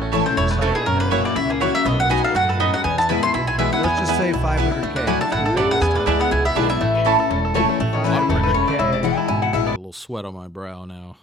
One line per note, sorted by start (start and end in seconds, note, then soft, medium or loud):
0.00 0.20 A1 medium
0.00 0.35 A2 medium
0.00 0.23 A3 medium
0.00 0.35 C#4 medium
0.12 0.26 E3 medium
0.12 0.22 A3 medium
0.12 0.26 A3 medium
0.12 0.27 C#4 medium
0.12 0.22 E4 medium
0.12 0.36 E4 medium
0.12 0.25 E4 loud
0.12 0.22 C#5 medium
0.12 0.23 A5 medium
0.26 0.50 A3 medium
0.26 0.38 C#4 soft
0.26 0.37 E4 medium
0.26 0.37 C5 medium
0.37 0.69 E1 medium
0.37 0.61 A2 medium
0.37 0.73 E4 medium
0.37 0.50 C#5 medium
0.51 0.85 A3 medium
0.51 0.61 B4 medium
0.61 0.86 G#2 medium
0.61 0.72 A3 medium
0.61 0.86 C#4 medium
0.61 0.72 E4 medium
0.61 0.75 A4 medium
0.61 0.72 C#5 medium
0.61 0.72 A5 loud
0.75 0.87 E4 medium
0.75 0.86 G#4 medium
0.86 1.19 F#1 medium
0.86 1.34 F#2 medium
0.86 1.22 C#4 medium
0.86 1.00 A#4 medium
1.00 1.34 A#3 medium
1.00 1.11 B4 loud
1.10 1.35 E3 medium
1.10 1.21 A#3 medium
1.10 1.35 A#3 medium
1.10 1.36 C#4 medium
1.10 1.21 E4 loud
1.10 1.24 E4 medium
1.10 1.36 F#4 medium
1.10 1.21 C#5 medium
1.10 1.25 C#5 medium
1.10 1.21 F#5 loud
1.25 1.34 E4 medium
1.25 1.36 D5 medium
1.36 1.68 C#2 medium
1.36 1.83 C#3 medium
1.36 1.59 E4 medium
1.36 1.49 E5 medium
1.50 1.73 A#3 medium
1.50 1.61 G#4 medium
1.60 1.74 E3 medium
1.60 1.71 A#3 medium
1.60 1.74 A#3 medium
1.60 1.75 C#4 medium
1.60 1.71 E4 medium
1.60 1.85 E4 medium
1.60 1.73 F#4 loud
1.60 1.71 C#5 loud
1.60 1.74 C#5 medium
1.60 1.71 F#5 loud
1.74 1.85 A#3 medium
1.74 1.86 C#4 soft
1.74 1.85 F#4 medium
1.74 1.85 E5 loud
1.85 2.18 B1 medium
1.85 2.33 B2 medium
1.85 2.27 B3 medium
1.85 1.99 D#5 medium
2.00 2.10 F#5 loud
2.09 2.23 F#3 medium
2.09 2.20 B3 medium
2.09 2.24 B3 medium
2.09 2.24 D#4 medium
2.09 2.34 F#4 medium
2.09 2.20 F#4 medium
2.09 2.22 F#4 medium
2.09 2.20 D#5 medium
2.09 2.24 G#5 loud
2.09 2.21 B5 loud
2.23 2.35 D#4 medium
2.23 2.34 F#4 medium
2.23 2.48 A4 medium
2.23 2.35 F5 medium
2.35 2.67 F#2 medium
2.35 2.59 G#2 medium
2.35 2.71 F#4 medium
2.35 2.49 F#5 loud
2.49 2.82 A4 medium
2.49 2.60 B4 medium
2.60 2.83 F#2 medium
2.60 2.70 B3 medium
2.60 2.85 D#4 medium
2.60 2.70 F#4 loud
2.60 2.73 D#5 medium
2.60 2.70 D#5 medium
2.60 2.70 B5 medium
2.74 2.85 F#4 medium
2.74 2.84 F#5 medium
2.84 3.32 E2 medium
2.84 3.17 E2 medium
2.84 3.20 B3 medium
2.84 2.98 G#5 medium
2.98 3.10 E4 medium
2.98 3.09 A5 loud
3.09 3.22 E3 medium
3.09 3.23 G#3 medium
3.09 3.19 B3 medium
3.09 3.23 B3 medium
3.09 3.19 E4 medium
3.09 3.23 E4 medium
3.09 3.21 E4 medium
3.09 3.19 B4 medium
3.09 3.20 G#5 loud
3.09 3.22 B5 medium
3.23 3.35 B3 soft
3.23 3.33 E4 medium
3.23 3.34 E4 medium
3.23 3.34 C6 loud
3.34 3.67 B1 medium
3.34 3.81 B2 medium
3.34 3.48 E4 medium
3.34 3.47 B5 medium
3.47 3.59 E4 medium
3.47 3.58 G#5 medium
3.58 3.72 E3 medium
3.58 3.72 G#3 medium
3.58 3.69 B3 medium
3.58 3.73 B3 medium
3.58 3.69 E4 medium
3.58 3.73 E4 medium
3.58 3.71 E4 medium
3.58 3.69 B4 medium
3.58 3.72 E5 medium
3.58 3.69 G#5 medium
3.72 3.84 B3 soft
3.72 3.83 E4 medium
3.72 3.98 E4 medium
3.72 3.83 F#5 medium
3.83 4.31 E2 medium
3.83 4.16 E2 medium
3.83 4.20 B3 medium
3.83 4.20 G#5 medium
3.98 4.09 E4 medium
4.07 4.21 E3 medium
4.07 4.21 G#3 medium
4.07 4.18 B3 medium
4.07 4.22 B3 medium
4.07 4.19 E4 medium
4.07 4.22 E4 medium
4.07 4.21 E4 loud
4.07 4.19 B4 medium
4.07 4.19 G#5 medium
4.22 4.34 B3 medium
4.22 4.33 E4 medium
4.33 4.65 B1 medium
4.33 4.81 B2 medium
4.33 4.47 E4 medium
4.47 4.58 E4 medium
4.57 4.71 E3 medium
4.57 4.71 G#3 medium
4.57 4.68 B3 medium
4.57 4.72 B3 medium
4.57 4.68 E4 medium
4.57 4.72 E4 medium
4.57 4.70 E4 loud
4.57 4.68 B4 medium
4.57 4.68 G#5 medium
4.71 4.83 B3 soft
4.71 4.82 E4 medium
4.71 4.99 E4 medium
4.82 5.15 D2 medium
4.82 5.30 D3 medium
4.82 5.19 A3 medium
4.96 5.30 D4 medium
4.96 5.07 F#5 medium
5.07 5.20 F#3 medium
5.07 5.17 A3 medium
5.07 5.21 A3 medium
5.07 5.21 D4 medium
5.07 5.31 E4 medium
5.07 5.17 E4 medium
5.07 5.19 E4 medium
5.07 5.18 D5 medium
5.07 5.18 F#5 loud
5.07 5.21 G#5 medium
5.21 5.33 D4 soft
5.21 5.32 E4 medium
5.21 5.44 A4 medium
5.21 5.32 A5 loud
5.32 5.64 A1 medium
5.32 5.56 G#2 medium
5.32 5.70 E4 medium
5.32 5.46 F#5 medium
5.46 5.79 A4 medium
5.46 5.57 A4 medium
5.57 5.81 F#2 medium
5.57 5.67 A3 medium
5.57 5.82 D4 medium
5.57 5.67 E4 medium
5.57 5.70 D5 medium
5.57 5.67 D5 medium
5.57 5.67 F#5 medium
5.71 5.99 E4 medium
5.71 5.81 F#5 loud
5.81 5.97 E2 medium
5.81 6.29 E2 medium
5.81 6.17 B3 medium
5.81 5.95 G#5 medium
5.95 6.29 D4 medium
5.95 6.06 B4 medium
6.06 6.27 D2 medium
6.06 6.19 D3 medium
6.06 6.20 G#3 medium
6.06 6.20 B3 medium
6.06 6.16 D4 medium
6.06 6.31 E4 medium
6.06 6.18 E4 medium
6.06 6.17 G#4 medium
6.06 6.20 D5 medium
6.06 6.17 E5 loud
6.06 6.17 B5 loud
6.19 6.44 B3 medium
6.19 6.32 B3 soft
6.19 6.30 E4 medium
6.19 6.31 F#5 medium
6.31 6.52 C#2 medium
6.31 6.79 B2 medium
6.31 6.70 E4 medium
6.31 6.45 G#5 medium
6.45 6.79 B3 medium
6.45 6.56 E5 medium
6.55 6.77 B1 medium
6.55 6.69 D3 medium
6.55 6.69 G#3 medium
6.55 6.70 B3 loud
6.55 6.66 D4 medium
6.55 6.81 D4 medium
6.55 6.68 E4 medium
6.55 6.66 G#4 loud
6.55 6.69 D5 medium
6.55 6.66 E5 loud
6.55 6.66 B5 loud
6.69 6.81 B3 soft
6.69 6.80 E4 medium
6.69 7.55 E4 medium
6.69 7.26 E5 loud
6.80 7.13 A1 medium
6.80 7.28 A2 medium
6.80 7.17 A3 medium
6.95 7.05 B4 medium
7.05 7.18 E3 medium
7.05 7.15 A3 medium
7.05 7.19 A3 medium
7.05 7.30 C#4 medium
7.05 7.19 C#4 medium
7.05 7.16 E4 medium
7.05 7.18 E4 loud
7.05 7.29 A4 medium
7.05 7.16 C#5 loud
7.05 7.16 A5 loud
7.19 7.31 C#4 soft
7.19 7.30 E4 medium
7.19 7.44 A4 medium
7.30 7.63 E1 medium
7.30 7.78 E2 medium
7.30 7.66 C#4 medium
7.30 7.56 A4 medium
7.45 7.78 A4 medium
7.54 7.78 E3 medium
7.54 7.65 A3 medium
7.54 7.79 A3 medium
7.54 7.79 C#4 medium
7.54 7.65 E4 medium
7.54 7.80 E4 medium
7.54 7.78 C#5 loud
7.54 7.65 C#5 medium
7.54 7.66 A5 medium
7.69 7.79 A3 medium
7.79 8.12 A1 medium
7.79 8.27 A2 medium
7.79 8.04 A3 medium
7.93 8.28 C#4 medium
7.93 8.04 C#5 medium
8.04 8.18 E3 medium
8.04 8.18 A3 medium
8.04 8.28 A3 medium
8.04 8.18 C#4 medium
8.04 8.17 E4 loud
8.04 8.18 B4 medium
8.18 8.30 C#4 medium
8.18 8.29 E4 medium
8.18 8.52 E4 medium
8.18 8.29 G#4 medium
8.29 8.62 E1 medium
8.29 8.53 G#2 medium
8.29 8.65 A3 medium
8.29 8.43 A4 medium
8.43 8.77 A4 medium
8.43 8.54 B4 medium
8.54 8.78 F#2 medium
8.54 8.79 C#4 medium
8.54 8.67 C#5 medium
8.67 8.79 A3 medium
8.67 8.78 D5 medium
8.78 9.11 E1 medium
8.78 9.27 E2 medium
8.78 9.03 E4 medium
8.78 8.92 E5 medium
8.92 9.03 D5 medium
9.03 9.27 E3 medium
9.03 9.27 G#3 medium
9.03 9.28 B3 loud
9.03 9.16 E4 medium
9.03 9.28 E4 loud
9.03 9.17 F#5 medium
9.17 9.27 E4 medium
9.17 9.27 A5 loud
9.28 9.49 G#1 medium
9.28 9.76 B2 medium
9.28 9.41 E4 medium
9.28 9.42 G#5 medium
9.42 9.52 E4 medium
9.42 9.53 F#5 loud
9.53 9.74 A1 medium
9.53 9.76 E3 medium
9.53 9.76 G#3 medium
9.53 9.76 B3 medium
9.53 9.76 E4 medium
9.53 9.67 E5 medium
9.67 9.76 B3 medium
9.67 9.76 D5 medium